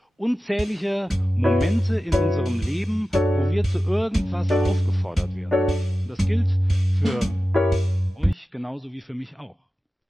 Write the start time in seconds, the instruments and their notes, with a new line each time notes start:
0.59 kick, open hi-hat
1.10 upright bass F#2, closed hi-hat
1.44 grand piano E4 F#4 B4 C#5
1.61 kick, open hi-hat
2.12 upright bass F#2, grand piano E4 F#4 B4 C#5, closed hi-hat
2.46 open hi-hat
2.62 kick, open hi-hat
3.13 upright bass F#2, grand piano D4 F#4 A4 C#5, closed hi-hat
3.64 kick, open hi-hat
4.14 upright bass F#2, closed hi-hat
4.49 grand piano D4 F#4 A4 D5, open hi-hat
4.65 kick, open hi-hat
5.16 upright bass F#2, closed hi-hat
5.51 grand piano D4 F#4 A4 C#5
5.68 kick, open hi-hat
6.19 upright bass F#2, closed hi-hat
6.70 kick, open hi-hat
7.05 snare
7.21 upright bass F#2, closed hi-hat
7.54 grand piano E4 G4 A#4 C#5
7.72 kick, open hi-hat
8.23 upright bass F#2